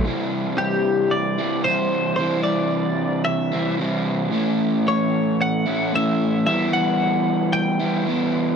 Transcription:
X:1
M:4/4
L:1/8
Q:1/4=112
K:Clyd
V:1 name="Clean electric guitar"
z2 G2 d2 c2 | c d3 e2 z2 | z2 ^c2 f2 e2 | e f3 g2 z2 |]
V:2 name="Overdriven electric guitar" clef=bass
[C,E,G,CE]4- [C,E,G,CE] [C,E,G,CE] [C,E,G,CE]2 | [C,E,G,CE]4- [C,E,G,CE] [C,E,G,CE] [C,E,G,CE]2 | [A,,E,A,^CE]4- [A,,E,A,CE] [A,,E,A,CE] [A,,E,A,CE]2 | [E,G,B,E]4- [E,G,B,E] [E,G,B,E] [E,G,B,E]2 |]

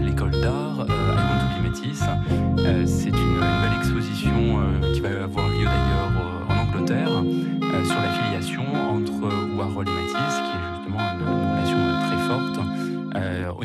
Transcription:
X:1
M:4/4
L:1/16
Q:"Swing 16ths" 1/4=107
K:Fm
V:1 name="Alto saxophone"
z2 B z3 A2 F3 z3 F z | z2 B z3 A2 F3 z3 F z | z2 B z3 A2 F3 z3 F z | z2 B z3 A2 F3 z3 F z |
z2 A z3 A2 F3 z3 F z | F12 z4 |]
V:2 name="Tine electric piano"
[A,DF]12- [A,DF]2 z2 | [E,F,A,CF]12- [E,F,A,CF]2 [A,DF]2- | [A,DF]12- [A,DF]2 z2 | [E,F,G,A,CF]12- [E,F,G,A,CF]2 [A,DF]2- |
[A,DF]12- [A,DF]2 z2 | [E,A,CF]16 |]
V:3 name="Fingered electric bass" clef=bass
D,,4- D,, z A,,,2 C,,3 B,,, z2 G,,,2 | F,,,4- F,,, z B,,,2 A,,,3 C,, z2 D,,2- | D,,4- D,, z A,,,2 C,,3 B,,, z2 G,,,2 | z16 |
z16 | z16 |]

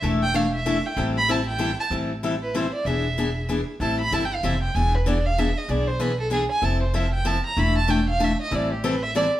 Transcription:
X:1
M:3/4
L:1/8
Q:"Swing" 1/4=191
K:Am
V:1 name="Violin"
z g f e2 g | z b a g2 a | z3 B c d | e4 z2 |
a b (3a g f e g | ^g B d f e ^d | d c B A ^G ^g | a c e g a _b |
b a g f e ^d | d G B e d z |]
V:2 name="Steel-string acoustic guitar"
[E,A,DEA] z [E,A,DEA] z [E,A,DEA] z | [E,G,CEA] z [E,G,CEA] z [E,G,CEA] z | [E,G,CEA] z [E,G,CEA] z [E,G,CEA] z | [E,B,D^G] z [E,B,DG] z [E,B,DG] z |
[E,G,CEA] z [E,G,CEA] z [E,G,CEA] z | [E,B,D^G] z [E,B,DG] z [E,B,DG] z | [E,B,D^G] z [E,B,DG] z [E,B,DG] z | [F,CEA] z [F,CEA] z [F,CEA] z |
[E,A,DEA] z [E,A,DEA] z [E,A,DEA] z | [E,G,CEA] z [E,G,CEA] z [E,G,CEA] z |]
V:3 name="Upright bass" clef=bass
E,,,6 | A,,,6 | A,,,6 | E,,,6 |
A,,,2 G,,,2 F,,,2 | E,,,6 | B,,,6 | F,,,6 |
E,,,6 | A,,,6 |]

